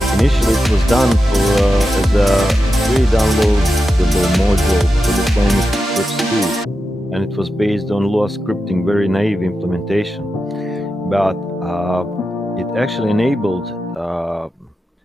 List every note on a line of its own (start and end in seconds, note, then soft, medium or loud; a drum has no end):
0.00 0.17 C2 loud
0.00 2.92 C3 medium
0.00 0.13 G3 loud
0.00 1.10 G3 medium
0.00 0.13 C4 medium
0.00 0.13 E4 medium
0.00 2.92 E4 medium
0.00 0.13 C5 medium
0.00 0.13 G5 loud
0.08 shaker soft
0.19 0.51 C2 loud
0.19 0.51 G3 medium
0.19 0.51 C4 medium
0.19 0.51 E4 medium
0.19 0.51 C5 medium
0.19 0.51 E5 loud
0.19 kick loud
0.19 ride medium
0.19 shaker soft
0.42 open hi-hat loud
0.42 shaker medium
0.54 0.86 C2 loud
0.54 0.83 G3 medium
0.54 0.83 C4 medium
0.54 0.83 E4 medium
0.54 0.83 C5 medium
0.54 0.83 D5 loud
0.54 shaker soft
0.65 kick loud
0.65 snare loud
0.65 ride medium
0.65 shaker soft
0.88 0.98 C2 loud
0.88 0.98 G3 medium
0.88 0.98 C4 medium
0.88 0.98 E4 medium
0.88 0.98 C5 medium
0.88 0.98 G5 loud
0.88 open hi-hat loud
0.88 shaker medium
1.00 1.09 C2 loud
1.00 1.09 G3 medium
1.00 1.09 C4 medium
1.00 1.09 E4 medium
1.00 1.09 C5 medium
1.00 1.09 G5 loud
1.00 shaker soft
1.11 1.32 A1 loud
1.11 1.32 A3 medium
1.11 4.77 A3 medium
1.11 1.32 C4 medium
1.11 1.32 E4 medium
1.11 1.32 C5 medium
1.11 1.32 E5 loud
1.11 kick loud
1.11 ride medium
1.11 shaker soft
1.34 1.67 A1 loud
1.34 1.66 A3 medium
1.34 1.66 C4 medium
1.34 1.66 E4 medium
1.34 1.66 C5 medium
1.34 1.66 G5 loud
1.34 open hi-hat loud
1.34 shaker medium
1.46 shaker soft
1.57 kick loud
1.57 snare loud
1.57 ride medium
1.57 shaker soft
1.69 2.01 A1 loud
1.69 1.98 A3 loud
1.69 1.98 C4 medium
1.69 1.98 E4 medium
1.69 1.98 C5 medium
1.69 1.98 G5 loud
1.81 snare medium
1.81 open hi-hat loud
1.81 shaker medium
1.92 shaker soft
2.04 2.36 A1 medium
2.04 2.36 A3 medium
2.04 2.36 C4 medium
2.04 2.36 E4 medium
2.04 2.36 C5 medium
2.04 2.36 E5 loud
2.04 kick loud
2.04 ride medium
2.04 shaker soft
2.27 open hi-hat loud
2.27 shaker medium
2.38 2.71 A1 loud
2.38 2.67 A3 medium
2.38 2.67 C4 medium
2.38 2.67 E4 medium
2.38 2.67 C5 medium
2.38 2.67 D5 loud
2.38 shaker soft
2.50 kick loud
2.50 snare loud
2.50 ride medium
2.50 shaker soft
2.73 2.82 A1 loud
2.73 2.83 A3 medium
2.73 2.83 C4 medium
2.73 2.83 E4 medium
2.73 2.83 C5 medium
2.73 2.83 G5 loud
2.73 open hi-hat loud
2.73 shaker medium
2.84 2.94 A1 loud
2.84 2.93 A3 medium
2.84 2.93 C4 medium
2.84 2.93 E4 medium
2.84 2.93 C5 medium
2.84 2.93 G5 loud
2.84 shaker soft
2.96 3.17 D2 loud
2.96 6.62 D3 medium
2.96 3.16 A3 medium
2.96 3.16 D4 medium
2.96 3.16 F4 medium
2.96 6.62 F4 medium
2.96 3.16 D5 medium
2.96 3.16 F5 loud
2.96 kick loud
2.96 ride medium
2.96 shaker soft
3.19 3.51 D2 loud
3.19 3.51 A3 medium
3.19 3.51 D4 medium
3.19 3.51 F4 medium
3.19 3.51 D5 medium
3.19 3.51 G5 loud
3.19 open hi-hat loud
3.19 shaker medium
3.31 shaker soft
3.42 kick loud
3.42 snare loud
3.42 ride medium
3.42 shaker soft
3.54 3.86 D2 loud
3.54 3.83 A3 loud
3.54 3.82 D4 medium
3.54 3.82 F4 medium
3.54 3.82 D5 medium
3.54 3.83 G5 loud
3.65 open hi-hat loud
3.65 shaker medium
3.77 shaker soft
3.88 4.21 D2 loud
3.88 4.20 A3 medium
3.88 4.20 D4 medium
3.88 4.20 F4 medium
3.88 4.20 D5 medium
3.88 4.20 F5 loud
3.88 kick loud
3.88 ride medium
3.88 shaker soft
4.11 open hi-hat loud
4.11 shaker medium
4.23 4.55 D2 loud
4.23 4.52 A3 loud
4.23 4.52 D4 medium
4.23 4.52 F4 medium
4.23 4.52 D5 medium
4.23 4.52 E5 loud
4.23 shaker soft
4.34 kick loud
4.34 snare loud
4.34 ride medium
4.34 shaker soft
4.58 4.67 D2 loud
4.58 4.67 A3 medium
4.58 4.67 D4 medium
4.58 4.67 F4 medium
4.58 4.67 D5 medium
4.58 4.67 G5 loud
4.58 open hi-hat loud
4.58 shaker medium
4.69 4.78 D2 loud
4.69 4.78 A3 medium
4.69 4.78 D4 medium
4.69 4.78 F4 medium
4.69 4.78 D5 medium
4.69 4.78 G5 loud
4.69 shaker soft
4.81 5.01 A#1 loud
4.81 6.64 A#3 medium
4.81 5.01 A#3 medium
4.81 5.01 D4 medium
4.81 5.01 D5 medium
4.81 5.01 F5 loud
4.81 kick loud
4.81 ride medium
4.81 shaker soft
5.04 5.36 A#1 loud
5.04 5.36 A#3 medium
5.04 5.36 D4 medium
5.04 5.36 F4 medium
5.04 5.36 D5 medium
5.04 5.36 G5 loud
5.04 open hi-hat loud
5.04 shaker medium
5.16 shaker soft
5.27 kick loud
5.27 snare loud
5.27 ride medium
5.27 shaker soft
5.38 5.71 A#1 loud
5.38 5.67 A#3 loud
5.38 5.67 D4 medium
5.38 5.67 F4 medium
5.38 5.67 D5 medium
5.38 5.67 G5 loud
5.50 snare medium
5.50 open hi-hat loud
5.50 shaker medium
5.62 shaker soft
5.73 6.05 A#3 medium
5.73 6.05 D4 medium
5.73 6.05 F4 medium
5.73 6.05 D5 medium
5.73 6.05 F5 loud
5.73 snare medium
5.73 ride medium
5.73 shaker soft
5.96 open hi-hat loud
5.96 shaker medium
6.08 shaker soft
6.19 6.39 A#3 loud
6.19 6.39 D4 loud
6.19 6.39 F4 loud
6.19 6.39 D5 loud
6.19 6.39 G5 loud
6.19 snare loud
6.19 ride medium
6.19 shaker soft
6.42 6.63 A#3 medium
6.42 6.63 D4 medium
6.42 6.63 F4 medium
6.42 6.63 D5 medium
6.42 6.63 A#5 loud
6.42 open hi-hat loud
6.42 shaker medium
6.54 shaker soft
6.64 8.47 C3 medium
6.64 10.31 E3 medium
6.64 8.47 G3 medium
6.64 10.31 C4 medium
6.64 8.47 C4 medium
6.64 8.47 E4 medium
6.64 8.48 G4 medium
6.64 8.48 C5 medium
6.64 downlifter medium
8.49 10.31 A2 medium
8.49 10.31 A3 medium
8.49 10.32 C4 medium
8.49 10.32 E4 medium
8.49 12.15 A4 medium
8.49 10.32 C5 medium
10.33 12.16 D3 medium
10.33 13.95 F3 medium
10.33 12.16 A3 medium
10.33 12.16 D4 medium
10.33 13.95 D4 medium
10.33 12.17 F4 medium
10.33 12.17 D5 medium
12.18 13.95 A#2 medium
12.18 13.95 A#3 medium
12.18 13.95 D4 medium
12.18 13.95 F4 medium
12.18 13.95 A#4 medium
12.18 13.95 D5 medium